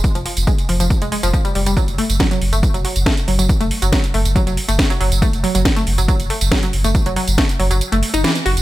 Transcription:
0.04 kick, closed hi-hat, tambourine
0.15 F1 F3, closed hi-hat, tambourine
0.26 F3, open hi-hat
0.37 F1, closed hi-hat, tambourine
0.47 G#3, kick, closed hi-hat, tambourine
0.58 closed hi-hat, tambourine
0.69 F1 F3, open hi-hat
0.80 F1 F3, closed hi-hat, tambourine
0.90 kick, closed hi-hat, tambourine
1.02 F1 G#3, closed hi-hat, tambourine
1.12 G#3, open hi-hat
1.23 F1 F3, closed hi-hat, tambourine
1.34 F3, kick, closed hi-hat, tambourine
1.45 G3, closed hi-hat, tambourine
1.55 F1 G3, open hi-hat
1.66 F1 G3, closed hi-hat, tambourine
1.77 F#3, kick, closed hi-hat, tambourine
1.88 F#1, closed hi-hat, tambourine
1.98 A3, open hi-hat
2.10 F#1, closed hi-hat, tambourine
2.20 F#3, kick, snare, closed hi-hat
2.31 F#3, closed hi-hat, tambourine
2.42 F#1, open hi-hat
2.53 F#1 A3, closed hi-hat, tambourine
2.63 kick, closed hi-hat, tambourine
2.74 F#1 F#3, closed hi-hat, tambourine
2.85 F#3, open hi-hat
2.96 F#1, closed hi-hat, tambourine
3.06 A3, kick, snare, closed hi-hat, tambourine
3.17 closed hi-hat, tambourine
3.28 F#1 F#3, open hi-hat
3.39 F#1 F#3, closed hi-hat, tambourine
3.49 kick, closed hi-hat, tambourine
3.61 F#1 A3, closed hi-hat, tambourine
3.71 open hi-hat
3.82 F#1 F#3, closed hi-hat, tambourine
3.93 F#3, kick, snare, closed hi-hat, tambourine
4.04 closed hi-hat, tambourine
4.14 F#1 A3, open hi-hat
4.25 F#1, closed hi-hat, tambourine
4.36 F#3, kick, closed hi-hat, tambourine
4.47 F#1 F#3, closed hi-hat, tambourine
4.57 open hi-hat
4.68 F#1 A3, closed hi-hat, tambourine
4.79 kick, snare, closed hi-hat, tambourine
4.90 F#3, closed hi-hat, tambourine
5.00 F#1 F#3, open hi-hat
5.12 F#1, closed hi-hat, tambourine
5.22 A3, kick, closed hi-hat, tambourine
5.33 F#1, closed hi-hat, tambourine
5.44 F#3, open hi-hat
5.55 F#1 F#3, closed hi-hat, tambourine
5.65 kick, snare, closed hi-hat, tambourine
5.76 A3, closed hi-hat, tambourine
5.87 F#1, open hi-hat
5.98 F#1 F#3, closed hi-hat, tambourine
6.08 F#3, kick, closed hi-hat, tambourine
6.20 F#1, closed hi-hat, tambourine
6.30 A3, open hi-hat
6.41 F#1, closed hi-hat, tambourine
6.52 F#3, kick, snare, closed hi-hat
6.63 F#3, closed hi-hat, tambourine
6.73 F#1, open hi-hat
6.84 F#1 A3, closed hi-hat, tambourine
6.95 kick, closed hi-hat, tambourine
7.06 F#1 F#3, closed hi-hat, tambourine
7.16 F#3, open hi-hat
7.28 F#1, closed hi-hat, tambourine
7.38 A3, kick, snare, closed hi-hat
7.49 closed hi-hat, tambourine
7.59 F#1 F#3, open hi-hat
7.71 F#1 F#3, closed hi-hat, tambourine
7.81 closed hi-hat, tambourine
7.92 F#1 A3, closed hi-hat, tambourine
8.03 open hi-hat
8.14 F#1 D#4, closed hi-hat, tambourine
8.24 E3, snare, closed hi-hat, tambourine
8.35 closed hi-hat, tambourine
8.46 F#1 F#4, open hi-hat
8.57 F#1, closed hi-hat, tambourine

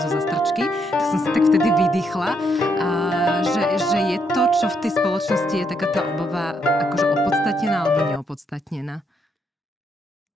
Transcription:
Already playing: D#3 A#3 D#4
0.11 G4
0.27 F4
0.61 G4
0.93 D4
1.25 G#2 D#3 C4 D#4
1.60 F4
2.27 D#4
2.59 G2 D#3 A#3 G4
3.11 F4
3.27 D#4
3.46 C4
3.62 D4
3.80 F4
3.96 D#4
4.30 F4
4.63 D#4
4.96 D5
5.28 D#3 G3 C4 C5
5.82 D5
5.94 D#3 G3 C4 D#5
6.63 D3 G3 B3 F5
6.98 D5
7.16 F5
7.32 G5
7.67 F5
7.85 D5
7.96 C3 G3 C4 D#5

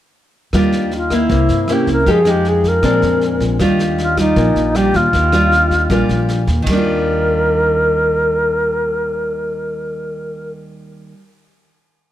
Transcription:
0.53 D#2 D#3 G3 D4 F4, kick, cross-stick, snare
0.72 snare
0.91 snare
0.96 F4
1.10 A#3 E4, kick, cross-stick, snare
1.15 E4
1.29 C2 C3, kick, snare
1.49 G2, snare
1.68 A#3 C#4 E4, cross-stick, snare
1.73 G4
1.87 C2, kick, snare
1.92 A#4
2.06 F2 F3 G#3 D#4 G4, kick, snare
2.11 G#4
2.25 G#3 D#4 G4, cross-stick, snare
2.30 G4
2.45 G#4, snare
2.64 kick, snare
2.68 A#4
2.83 A#1 A#2 G#3 C4 D4, kick, cross-stick, snare
3.02 F2, snare
3.21 snare
3.40 A#1, kick, snare
3.59 D#2 D#3 G3 D4 F4, kick, cross-stick, snare
3.79 snare
3.98 F4, snare
4.17 G3 D#4 F4, kick, cross-stick, snare
4.36 A#1 A#2, kick, snare
4.56 A#1, snare
4.75 G3 D4 F4 G4, cross-stick, snare
4.94 D#2 F4, kick, snare
5.13 D#2 D#3, kick, snare
5.32 G3 D4 F4, cross-stick, snare
5.52 snare
5.71 kick, snare
5.90 A#1 A#2 G3 D4 F4, kick, cross-stick, snare
6.09 A#1, snare
6.29 snare
6.47 D#2, kick, snare
6.62 D#3
6.67 D#2 G3 A#4, kick, ride bell
6.73 D4
6.77 F4

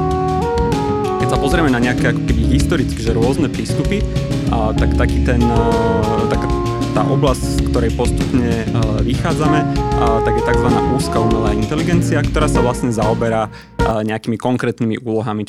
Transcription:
Already playing: A#2 D#3 G#3 C#4 F#4
0.11 D#2, ride, muted conga
0.27 snare
0.41 A#4, hi-hat pedal, ride, muted conga
0.57 A#1 A#2 D#3 G#3 C#4 F#4, kick, ride
0.72 G#4, snare, ride, high conga
0.88 G#2
1.04 F#4, muted fretless electric bass stroke, hi-hat pedal, ride
1.20 A#2 C3 D#3 G#3 G#4 C#5, snare, ride
1.35 kick, ride, muted conga
1.51 kick, snare
1.67 C3, snare, hi-hat pedal, ride
1.81 A#2 D#3 G#3 C#4 D#4, snare, ride
1.98 D#3, ride, high conga
2.29 C#2, kick, hi-hat pedal, ride, muted conga
2.43 A#2 D#3 G#3 C#4 D#4
2.60 D#2, kick, ride, muted conga
2.76 snare
2.92 hi-hat pedal, ride, muted conga
3.06 A#1 A#2 D#3 G#3 C#4 F#4, kick, ride
3.22 snare, ride, high conga
3.37 G#2
3.53 muted fretless electric bass stroke, snare, hi-hat pedal, ride, high conga
3.69 A#2 C3 D#3 G#3 F#4 C#5, snare, ride
3.85 kick, ride, muted conga
4.00 kick
4.14 C3 C#5, snare, hi-hat pedal, ride, high conga, low conga
4.29 A#2 D#3 G#3 C#4 D#4, snare, ride
4.45 C2 D#5, ride, high conga
4.61 F5
4.76 C#2 A#2 D#3 G#3 C#4 F4 G#5, kick, hi-hat pedal, ride
4.94 ride
5.09 C#2, ride, muted conga
5.40 G#4, hi-hat pedal, ride, muted conga
5.54 G#1 A#2 D#3 G#3 C#4 D#4 A#4, kick, ride
5.72 snare, ride, high conga
5.87 F2
6.02 G#4, muted fretless electric bass stroke, snare, hi-hat pedal, ride, high conga
6.17 A#2 D#3 G#3 C#4 F4, snare, ride
6.33 F4, kick, ride, muted conga
6.50 kick, snare
6.64 A#2, snare, hi-hat pedal, ride
6.80 A#2 D#3 G#3 C#4 D#4, snare, ride
6.96 C#3, ride, high conga
7.27 C2, kick, hi-hat pedal, ride, muted conga
7.42 A#2 D#3 G#3 C#4 F4
7.58 C#2, kick, ride, muted conga
7.75 snare
7.89 hi-hat pedal, ride, muted conga
8.04 G#1 A#2 D#3 G#3 C#4 F4, kick, ride
8.20 snare, ride, high conga
8.36 F2
8.51 muted fretless electric bass stroke, snare, hi-hat pedal, ride, high conga
8.66 A#2 D#3 G#3 C#4 F4, ride
8.82 kick, ride, muted conga
8.99 kick
9.14 A#2, snare, hi-hat pedal, ride, high conga, low conga
9.28 A#2 D#3 G#3 C#4 G#4, snare, ride
9.45 C#3 F4, ride, high conga
9.76 B1 G#4, kick, hi-hat pedal, ride, muted conga
9.91 A#2 D#3 G#3 C#4 F4, kick, snare, ride
10.07 A#1, kick, ride, muted conga
10.38 A#4, hi-hat pedal, ride, muted conga
10.53 F2 A#2 D#3 G#3 C#4 F4, kick, ride
10.68 G#4, snare, ride, high conga
10.85 D#2
11.00 F4, muted fretless electric bass stroke, snare, hi-hat pedal, ride, high conga
11.15 G#2 A#2 D#3 G#3 C#4 G#4, snare, ride
11.31 kick, ride, muted conga
11.47 kick, snare
11.62 G#2, hi-hat pedal, ride
11.78 A#2 D#3 G#3 C#4 F4, snare, ride
11.93 A#2, ride, high conga
12.24 G#1, kick, hi-hat pedal, ride, muted conga
12.40 A#2 D#3 G#3 C#4 F4, snare
12.55 A#1 F3 G#3 A#3 A#4, kick, snare, high conga
13.02 A#1 F3 G#3 A#3 A#4, kick, snare, high conga
13.79 A#1 F3 G#3 A#3 A#4, kick, snare, high conga

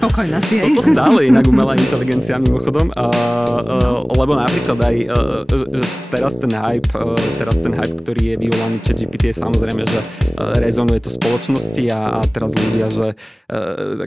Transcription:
0.10 kick, closed hi-hat
0.27 B1
0.43 snare, closed hi-hat, tambourine
0.77 A1, closed hi-hat
1.11 closed hi-hat
1.28 B1
1.44 kick, closed hi-hat
1.61 D2
1.78 B1, snare, closed hi-hat, tambourine
1.95 closed hi-hat
2.12 A1, closed hi-hat
2.46 B1, kick, closed hi-hat
2.79 kick, closed hi-hat
2.96 B1
3.12 snare, closed hi-hat, tambourine
3.46 A1, closed hi-hat
3.81 kick, closed hi-hat
3.97 B1
4.14 kick, closed hi-hat
4.31 D2
4.48 B1, snare, closed hi-hat, tambourine
4.65 closed hi-hat
4.82 B1, kick, closed hi-hat
5.15 C#2, kick, closed hi-hat
5.49 kick, closed hi-hat
5.66 C#2
5.83 snare, closed hi-hat, tambourine
6.16 B1, closed hi-hat
6.50 closed hi-hat
6.66 C#2
6.84 kick, closed hi-hat
7.00 E2
7.17 C#2, snare, closed hi-hat, tambourine
7.35 closed hi-hat
7.51 E2, kick, closed hi-hat
7.85 closed hi-hat
8.19 kick, closed hi-hat
8.35 E1
8.52 snare, closed hi-hat, tambourine
8.86 E1, kick, closed hi-hat
9.20 kick, closed hi-hat
9.36 E2
9.54 E1, kick, closed hi-hat
9.70 F#1, closed hi-hat
9.87 E1, snare, closed hi-hat, tambourine
10.04 closed hi-hat
10.21 E1, kick, open hi-hat
10.38 A1
10.55 B1, kick, closed hi-hat
10.88 kick, closed hi-hat
11.05 B1
11.21 snare, closed hi-hat, tambourine
11.56 A1, closed hi-hat
11.90 closed hi-hat
12.06 B1
12.23 kick, closed hi-hat
12.40 D2
12.56 B1, snare, closed hi-hat, tambourine
12.73 closed hi-hat
12.90 A1, closed hi-hat

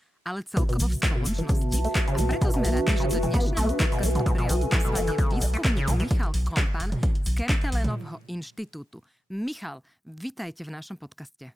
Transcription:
0.57 B2 F#4, kick, closed hi-hat, shaker
0.69 B2, closed hi-hat, shaker
0.77 B1 F#3 E5, open hi-hat, shaker
0.91 B2 A5, closed hi-hat, shaker
1.02 B2 B4, kick, clap, closed hi-hat, shaker
1.15 B2
1.25 F#1 B3, open hi-hat, shaker
1.38 E3, closed hi-hat, shaker
1.49 C#3, kick, closed hi-hat, shaker
1.61 B2, closed hi-hat
1.72 B1 B3, open hi-hat, shaker
1.84 A3, closed hi-hat, shaker
1.95 B2, kick, clap, closed hi-hat, shaker
2.08 C#3, closed hi-hat, shaker
2.18 B1 B3, mid tom, open hi-hat, shaker
2.31 E3, closed hi-hat, shaker
2.41 B2, kick, closed hi-hat, shaker
2.54 B2, closed hi-hat, shaker
2.64 B1 B3, open hi-hat, shaker
2.77 D4, closed hi-hat, shaker
2.88 A2, kick, clap, closed hi-hat, shaker
3.00 C#3
3.10 F#1 B3, open hi-hat, shaker
3.23 E3, closed hi-hat, mid tom, shaker
3.34 B3, kick, closed hi-hat, shaker
3.46 B2, closed hi-hat
3.57 B1 A3, open hi-hat, shaker
3.69 D4, closed hi-hat, shaker
3.79 B2 G#5, kick, clap, closed hi-hat, shaker
3.92 B2, closed hi-hat, shaker
4.03 B1 B3, open hi-hat, shaker
4.15 D3, closed hi-hat, mid tom, shaker
4.26 B2 A4, kick, closed hi-hat, shaker
4.38 B2, closed hi-hat, shaker
4.49 B1 F#3, open hi-hat, shaker
4.61 B2, closed hi-hat, shaker
4.72 B2, kick, clap, closed hi-hat, shaker
4.85 B2
4.95 F#1 B3, open hi-hat, shaker
5.07 E3, closed hi-hat, shaker
5.18 C#3, kick, closed hi-hat, shaker
5.31 B2, closed hi-hat
5.41 B1 B3, open hi-hat, shaker
5.54 A3, closed hi-hat, shaker
5.64 B2, kick, clap, closed hi-hat, shaker
5.77 C#3, closed hi-hat, shaker
5.88 B1 B3, mid tom, open hi-hat, shaker
5.99 E3, closed hi-hat, shaker
6.11 kick, closed hi-hat
6.23 closed hi-hat
6.34 B1, open hi-hat
6.46 closed hi-hat
6.57 kick, clap, closed hi-hat
6.80 F#1, open hi-hat
6.92 closed hi-hat, mid tom
7.03 kick, closed hi-hat
7.15 closed hi-hat
7.26 B1, open hi-hat
7.38 closed hi-hat
7.49 kick, clap, closed hi-hat
7.61 closed hi-hat
7.72 B1, open hi-hat
7.84 closed hi-hat, mid tom

